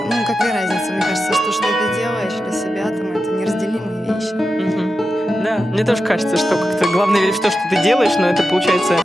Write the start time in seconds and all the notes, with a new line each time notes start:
0.05 B2
0.11 G#5
0.39 A3 F#5
0.69 D#4 G#5
0.98 F#3 F#5
1.31 A4 C#5
1.60 A3 F#4 B4
1.90 B2
2.22 A3
2.53 D#4
2.83 F#3
3.15 A4
3.46 A3
3.77 B2
4.09 A3
4.39 D#4
4.67 F#3
4.99 A4
5.28 A3
5.58 B2
5.89 A3
6.18 C#4
6.36 D#4
6.51 F#3
6.82 A4 C#6
7.13 A3 B5
7.42 E2 G#5
7.73 D4 F#5
8.04 E4 G#5
8.32 E3
8.36 F#5
8.64 F#4 C#5
8.78 G#4
8.95 D4 B4 D5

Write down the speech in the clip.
Ну, какая разница? Мне кажется, что, что ты делаешь для себя, там, это неразделимые вещи. Мгм. Да, мне тоже кажется, что как-то главное верить в то, что ты делаешь, но это получается,